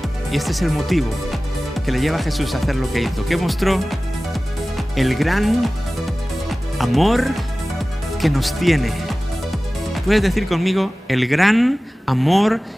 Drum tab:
HH |xxoxxxoxxxoxxxox|xxoxxxoxxxoxxxox|xxoxxxoxxxoxxxox|xxoxxxoxxxoxxxox|
CP |----x-------x---|----x-------x---|----x-------x---|----x-------x---|
BD |o---o---o---o---|o---o---o---o---|o---o---o---o---|o---o---o---o---|

HH |xxoxxxoxxxoxxxox|xxoxxxoxxxoxxx--|----------------|
CP |----x-------x---|----x-------x---|----------------|
BD |o---o---o---o---|o---o---o---o-o-|----------------|